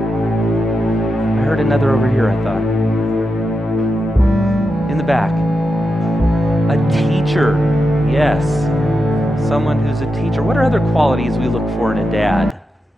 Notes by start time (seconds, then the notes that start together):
Already playing: A1 A2 A3 E4 G4 G5
4.15 A1 A2 G3, taiko
4.69 E3
6.10 A4
6.19 E3, taiko
6.70 D3
7.86 A5
8.23 D3
10.27 E3
12.30 G3